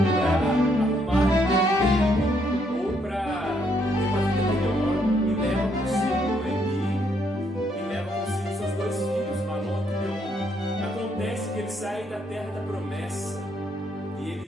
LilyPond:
<<
  \new Staff \with { instrumentName = "Violin section" } { \time 3/4 \key g \major \tempo 4 = 168 fis''8 e''8 d''4. r8 | d''8 e''8 fis''8 g''8 f''8 ees''8 | d''2 r4 | d''8 e''8 fis''8 g''8 a''8 g''8 |
fis''8 e''8 d''4. r8 | d''8 e''8 f''8 g''8 fis''8 a''8 | a''4 g''4. r8 | b'8 d''8 e''8 f''8 g''8 f''8 |
ees''8 d''8 c''4. r8 | c''8 d''8 e''8 fis''8 g''8 fis''8 | e''8 d''8 c''4. r8 | g'2.~ |
g'2. | }
  \new Staff \with { instrumentName = "Violin section" } { \time 3/4 \key g \major fis'8 e'8 d'4. r8 | d'8 e'8 fis'8 g'8 f'8 ees'8 | d'2 r4 | d'8 e'8 fis'8 g'8 a'8 g'8 |
fis'8 e'8 d'4. r8 | d'8 e'8 f'8 g'8 fis'8 a'8 | a'4 g'4. r8 | r8 <g' d''>4 <g' d''>4 <g' d''>8 |
<g' c''>8 <g' c''>4 <g' c''>4 <g' c''>8 | r8 <g' c''>4 <g' c''>4 <g' c''>8 | <fis' a'>8 <fis' a'>4 <fis' a'>4 <fis' a'>8 | <d' g'>2.~ |
<d' g'>2. | }
  \new Staff \with { instrumentName = "Viola section" } { \time 3/4 \key g \major fis8 e8 d4. r8 | r4 <g b>4 <ees aes>4 | r4 <g b>4 <fis a>4 | <d b>8 <g d'>8 <d b>8 <g d'>8 <d b>8 <g d'>8 |
<a c'>8 <fis d'>8 <a c'>8 <fis d'>8 <a c'>8 <fis d'>8 | <d b>8 <g d'>8 <c' ees'>8 <aes c'>8 <fis d'>8 <a fis'>8 | <g d'>8 <b g'>8 <g d'>8 <b g'>8 <g d'>8 <b g'>8 | r8 <g f'>4 <g f'>4 <g f'>8 |
<g ees'>8 <g ees'>4 <g ees'>4 <g ees'>8 | r8 <g e'>4 <g e'>4 <g e'>8 | <a d'>8 <a d'>4 <a d'>4 <a d'>8 | <d b>2.~ |
<d b>2. | }
  \new Staff \with { instrumentName = "Cello section" } { \clef bass \time 3/4 \key g \major d'4 b4 a4 | g4 fis4 aes4 | b2~ b8 r8 | r4 b2 |
c'4 b4 a4 | g4 c'2 | b4 b8 c'8 d'8 e'8 | g,4 g,4 g,4 |
g,4 g,4 g,4 | g,4 g,4 g,4 | g,4 g,4 g,4 | g,2.~ |
g,2. | }
  \new Staff \with { instrumentName = "Double bass section" } { \clef bass \time 3/4 \key g \major fis,8 e,8 d,4. r8 | b,,4 r4 c,4 | d,4 r4 d,4 | g,,2.~ |
g,,2. | b,,4 c,4 d,4 | g,2~ g,8 r8 | r2. |
r2. | r2. | r2. | r2. |
r2. | }
>>